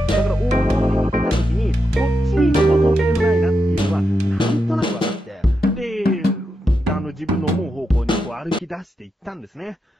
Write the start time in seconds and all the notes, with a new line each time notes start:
0.08 G1, kick, snare, hi-hat pedal, ride
0.12 D#5
0.51 F3 A3 C4 D#4 G4, ride
0.70 A1, kick, ride
1.13 A1 F3 A3 C4 D#4 G4
1.31 A#1, kick, snare, hi-hat pedal, ride
1.74 ride
1.93 C2 A#4, kick, ride
2.37 D4
2.54 D#2 D#3 A#3 C4 D4 G4, kick, snare, hi-hat pedal, ride
2.96 A#4, ride
3.15 F2, kick, ride
3.20 A4
3.77 G2, kick, snare, hi-hat pedal, ride
4.20 ride
4.39 A#2, snare
4.82 snare
5.01 snare, hi-hat pedal
5.44 kick
5.63 high tom
6.05 high tom
6.24 hi-hat pedal, high tom
6.67 kick
6.86 floor tom
7.29 floor tom
7.47 floor tom, hi-hat pedal
7.90 kick
8.09 snare
8.51 snare